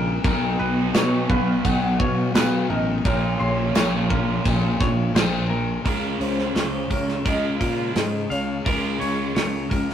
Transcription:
0.00 0.18 A#1 loud
0.00 0.23 C#3 medium
0.00 0.24 F3 medium
0.00 0.25 G#3 medium
0.00 0.26 C#4 medium
0.00 0.25 F4 medium
0.00 0.23 A#4 medium
0.24 0.56 B1 loud
0.24 3.04 B2 medium
0.24 0.92 B2 medium
0.24 3.05 F#3 medium
0.24 0.94 F#3 medium
0.24 3.05 B3 medium
0.24 0.95 B3 loud
0.24 3.06 D#4 medium
0.24 3.06 F#4 medium
0.24 0.60 A#4 medium
0.24 kick loud
0.24 crash medium
0.59 0.91 B1 loud
0.59 0.94 B4 medium
0.93 1.30 B2 medium
0.93 1.26 B2 medium
0.93 1.29 F#3 medium
0.93 1.27 B3 medium
0.93 1.29 C#5 medium
0.93 snare loud
0.93 tambourine loud
0.93 crash medium
1.28 1.61 B1 medium
1.28 2.33 B2 medium
1.28 2.35 F#3 medium
1.28 2.36 B3 medium
1.28 1.99 B4 medium
1.28 1.65 F5 loud
1.28 kick medium
1.64 1.96 B1 medium
1.64 1.99 F#5 loud
1.64 kick medium
1.64 crash medium
1.98 2.31 B2 medium
1.98 2.35 C#5 medium
1.98 2.70 F5 loud
1.98 kick medium
2.34 3.02 B2 medium
2.34 2.66 B2 loud
2.34 2.71 F#3 medium
2.34 2.68 B3 medium
2.34 2.69 B4 medium
2.34 snare loud
2.34 tambourine loud
2.34 crash medium
2.69 3.01 A1 loud
2.69 3.04 F#3 medium
2.69 3.02 B3 medium
2.69 3.04 A#4 medium
2.69 3.06 D#5 loud
3.04 3.36 A#1 medium
3.04 3.74 A#2 loud
3.04 5.85 A#2 medium
3.04 5.86 F3 medium
3.04 3.75 F3 loud
3.04 5.86 A#3 medium
3.04 3.77 A#3 loud
3.04 5.86 C#4 medium
3.04 5.86 F4 medium
3.04 3.40 A#4 loud
3.04 5.15 C#5 medium
3.04 kick loud
3.04 crash medium
3.40 3.72 A#1 loud
3.40 3.75 C6 medium
3.75 4.38 A#1 loud
3.75 4.12 A#2 medium
3.75 4.10 F3 medium
3.75 4.09 A#3 medium
3.75 4.09 C#5 medium
3.75 snare loud
3.75 tambourine loud
3.75 crash medium
4.09 5.14 A#2 medium
4.09 5.16 F3 medium
4.09 5.17 A#3 loud
4.09 4.80 A#4 medium
4.09 kick medium
4.45 4.77 A#1 medium
4.45 kick medium
4.45 crash medium
4.80 5.12 A#1 medium
4.80 5.15 C#5 medium
4.80 kick medium
4.80 snare soft
5.15 5.78 A#1 medium
5.15 5.83 A#2 medium
5.15 5.52 F3 medium
5.15 5.50 A#3 medium
5.15 5.50 C5 medium
5.15 snare loud
5.15 tambourine medium
5.15 crash medium
5.50 5.85 F3 medium
5.50 5.84 A#3 medium
5.50 5.83 A#4 medium
5.85 6.15 C#2 medium
5.85 6.92 C#3 medium
5.85 7.25 C#3 medium
5.85 7.26 G#3 medium
5.85 6.91 G#3 medium
5.85 7.27 C#4 medium
5.85 6.89 C#4 medium
5.85 7.27 F4 medium
5.85 7.28 G#4 medium
5.85 6.90 A#4 medium
5.85 kick medium
5.85 open hi-hat medium
6.20 6.51 C#2 medium
6.20 6.55 C#4 medium
6.20 6.53 C5 loud
6.20 open hi-hat soft
6.39 snare soft
6.54 6.85 C#2 medium
6.54 9.93 C#4 medium
6.54 6.91 C5 medium
6.54 snare medium
6.54 open hi-hat medium
6.90 7.21 C#2 medium
6.90 7.94 C#3 medium
6.90 7.96 G#3 medium
6.90 7.93 C#4 medium
6.90 7.25 A#4 medium
6.90 7.26 C#5 medium
6.90 kick medium
6.90 open hi-hat soft
7.09 snare soft
7.25 7.56 C#2 medium
7.25 8.64 C#3 medium
7.25 8.66 G#3 medium
7.25 8.65 C#4 medium
7.25 8.65 F4 medium
7.25 8.68 G#4 medium
7.25 7.58 A#4 medium
7.25 7.60 D#5 loud
7.25 kick medium
7.25 open hi-hat medium
7.59 7.91 A#2 medium
7.59 8.30 A#4 medium
7.59 7.97 F5 loud
7.59 kick medium
7.59 open hi-hat medium
7.95 8.26 G#2 medium
7.95 8.64 C#3 medium
7.95 8.67 G#3 medium
7.95 8.65 C#4 medium
7.95 8.33 D#5 medium
7.95 snare medium
7.95 open hi-hat medium
8.30 8.61 C#2 medium
8.30 8.68 C#5 medium
8.30 8.65 F5 medium
8.30 open hi-hat soft
8.65 8.96 C#2 medium
8.65 9.93 C#3 medium
8.65 9.69 C#3 medium
8.65 9.93 G#3 medium
8.65 9.73 G#3 medium
8.65 9.93 C#4 medium
8.65 9.70 C#4 medium
8.65 9.93 F4 medium
8.65 9.93 G#4 medium
8.65 8.99 A#4 medium
8.65 9.72 A#4 medium
8.65 kick loud
8.65 open hi-hat medium
9.00 9.31 C#2 medium
9.00 9.34 C#5 medium
9.00 open hi-hat medium
9.35 9.66 C#2 medium
9.35 9.69 C#5 medium
9.35 snare medium
9.35 open hi-hat medium
9.70 9.93 C#2 medium
9.70 9.93 G#3 medium
9.70 9.93 C#4 medium
9.70 9.93 A#4 medium
9.70 kick medium
9.70 open hi-hat soft
9.75 9.93 C#3 medium
9.90 snare soft

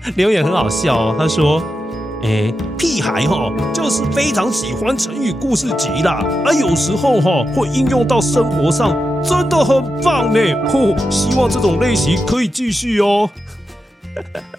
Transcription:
0.41 0.89 A3 medium
0.41 5.33 A3 medium
0.41 5.33 C#4 medium
0.41 0.90 E4 medium
0.41 0.90 G#4 medium
0.41 5.33 G#4 medium
0.41 0.91 B4 medium
0.41 0.91 C#5 medium
0.60 high conga medium
0.92 3.02 A3 medium
0.92 3.02 E4 medium
0.92 3.03 G#4 medium
0.92 high conga medium
0.96 3.04 B4 medium
0.96 3.05 C#5 medium
1.41 low conga medium
1.60 high conga medium
2.59 high conga medium
3.04 3.53 A3 medium
3.04 3.53 E4 medium
3.04 3.54 G#4 medium
3.04 3.54 B4 medium
3.04 3.55 C#5 medium
3.26 high conga medium
3.56 5.34 A3 medium
3.56 5.35 E4 medium
3.56 5.36 G#4 medium
3.56 low conga medium
3.61 5.37 B4 medium
3.61 5.38 C#5 medium
4.04 low conga medium
4.24 high conga medium
5.37 10.94 D3 medium
5.37 12.36 D4 medium
5.37 10.94 F4 medium
5.37 12.36 A4 medium
5.37 10.94 E5 medium
5.68 6.17 D3 medium
5.68 6.17 D4 medium
5.68 6.18 F4 medium
5.68 6.18 A4 medium
5.68 6.18 E5 medium
5.88 high conga medium
6.18 8.29 D3 medium
6.18 8.30 D4 medium
6.18 8.30 F4 medium
6.18 high conga medium
6.24 8.31 A4 medium
6.24 8.32 E5 medium
6.68 low conga medium
6.87 high conga medium
7.87 high conga medium
8.33 8.81 D3 medium
8.33 8.81 D4 medium
8.33 8.82 F4 medium
8.33 8.82 A4 medium
8.33 8.82 E5 medium
8.52 high conga soft
8.83 10.12 D3 medium
8.83 10.13 D4 medium
8.83 10.14 F4 medium
8.83 low conga medium
8.88 10.15 A4 medium
8.88 10.16 E5 medium
9.32 low conga medium
9.52 high conga medium
10.16 10.61 D3 medium
10.16 10.61 D4 medium
10.16 10.61 F4 medium
10.16 10.62 A4 medium
10.16 10.62 E5 medium
10.63 10.93 D3 medium
10.63 10.94 D4 medium
10.63 10.94 F4 medium
10.63 10.95 A4 medium
10.63 10.95 E5 medium
10.96 12.24 G1 medium
10.96 11.44 G3 medium
10.96 12.36 G3 medium
10.96 11.45 D4 medium
10.96 12.36 F#4 medium
10.96 11.45 F#4 medium
10.96 11.46 A4 medium
10.96 12.36 B4 medium
10.96 11.46 B4 medium
10.96 cabasa soft
11.16 high conga medium
11.31 cabasa medium
11.46 12.36 G3 medium
11.46 12.36 D4 medium
11.46 12.36 F#4 medium
11.46 high conga medium
11.46 cabasa soft
11.52 12.36 A4 medium
11.52 12.36 B4 medium
11.64 cabasa soft
11.97 low conga medium
11.97 cabasa medium
12.16 high conga medium
12.16 cabasa soft
12.29 12.36 G1 medium
12.29 cabasa soft

